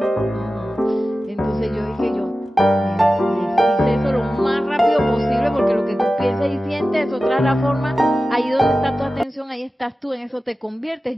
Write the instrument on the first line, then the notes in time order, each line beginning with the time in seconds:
grand piano
Already playing: A#4
0.01 G4 C5 D#5
0.17 A1
0.78 A3 C4 G4
1.39 D2
1.98 A#3 C4 D4 F#4
2.57 G2 G3 A#4 D5 G5
2.99 D5 F5 A5
3.18 G3 A#3 F4 G4
3.58 A#4 D5 G5
3.79 D2 D3
4.38 G3 A#3 F4 G4
4.79 A4 A#4 F5
4.99 D2
5.59 G3 A#3 F4 G4 D5
6.00 B4 D5 G5
6.20 G2
6.79 G#3 B3 F4 G4
7.21 G4 A#4 D#5
7.38 C2 C3
7.98 A#3 C4 D#4 D#5 G5 A#5
8.59 G1 A#4 D#5 G5
9.20 F5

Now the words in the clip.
Entonces yo dije, yo me deshice eso lo más rápido posible porque lo que tú piensas y sientes es otra la forma, ahí donde está tu atención, ahí estás tú, en eso te conviertes.